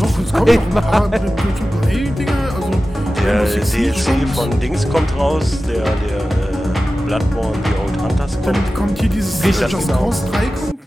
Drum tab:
HH |xxxxxxxxxxxxxxxx|xxxxxxxxxxxxxxxx|xxxxxxxxxxxxxxxx|xxxxxxxxxxxxxxxx|
CP |----x-------x---|----x---x---x---|----x-------x---|----x---x---x---|
T2 |----------------|----------------|----------------|----------------|
BD |o---o---o---o---|o---o---o---o---|o---o---o---o---|o---o---o---o---|

HH |xxxxxxxxxxxxxxxx|xxoxxxoxxxoxxxox|
CP |---xx-------x---|----x---x---x---|
T2 |----------------|---o---o--o----o|
BD |o---o---o---o---|o---o---o---o---|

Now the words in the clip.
Doch, es kommen noch ein paar AAA-Dinger. Also Der DLC kommt. von Dings kommt raus, der, der äh, Bloodborne The Old Hunters Dann kommt. kommt hier dieses äh, Richtig, Just genau. Cause 3 kommt